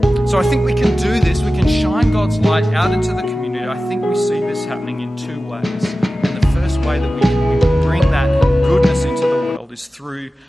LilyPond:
<<
  \new Staff \with { instrumentName = "Synth keys" } { \time 4/4 \key cis \minor \tempo 4 = 75 gis'8 gis'8 fis'4 dis'4 gis'8 fis'8 | fis'4 gis'4 r2 | r4 gis'8 b'8 cis''8 b'4 b'8 | }
  \new Staff \with { instrumentName = "Clean electric guitar" } { \time 4/4 \key cis \minor b,8 dis'8 a8 gis'8 a8 dis'8 a8 dis'8 | b,8 gis8 fis8 dis'8 b,8 dis'8 a8 dis'8 | <cis gis'>16 e'16 b16 gis'16 b16 e'16 gis'16 e'16 <cis gis'>16 e'16 b16 gis'16 b16 e'16 gis'16 e'16 | }
  \new Staff \with { instrumentName = "Fingered electric bass" } { \clef bass \time 4/4 \key cis \minor b,,8 b,,8 cis,8 cis,4 a,,8 a,8 a,,8 | r1 | cis,4 b,,8 dis,8 cis,8 cis,4 r8 | }
  \new DrumStaff \with { instrumentName = "Drums" } \drummode { \time 4/4 <hh bd>8 hh8 <hh sn>8 <hh bd>16 hh16 <hh bd>8 <hh bd>8 <hh sn>16 hh16 hh8 | r4 r4 r4 sn16 sn16 sn16 sn16 | <bd cymr>8 cymr8 <cymr sn>8 <bd cymr sn>16 cymr16 <bd cymr>8 <bd cymr>8 <cymr sn>8 cymr8 | }
>>